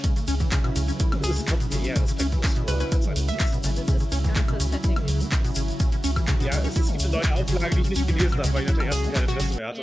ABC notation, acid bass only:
X:1
M:4/4
L:1/16
Q:1/4=125
K:C#m
V:1 name="Acid bass" clef=bass
C, C, C E, C, B,, C, C E C,2 B, z B,, C, z | C, C, C E, C, B,, C, C E C,2 B, z B,, C, z | C, C, C E, C, B,, C, C E C,2 B, z B,, C, z | C, C, C E, C, B,, C, C E C,2 B, z B,, C, z |
C, C, C E, C, B,, C, C E C,2 B, z B,, C, z |]